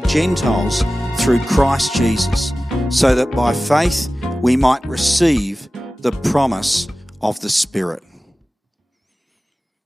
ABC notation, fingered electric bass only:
X:1
M:4/4
L:1/16
Q:"Swing 16ths" 1/4=79
K:F#
V:1 name="Fingered electric bass" clef=bass
F,,,2 G,,,2 A,,,2 A,,, z F,,, z E,,, F,,, C,,2 B,,,2 | z C,, G,,2 C,,2 E,,2 z D,, C,,2 z4 | F,,,3 E,,, z4 G,,, z F,,, E,,, z4 |]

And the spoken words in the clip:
Gentiles through Christ Jesus, so that by faith we might receive the promise of the Spirit.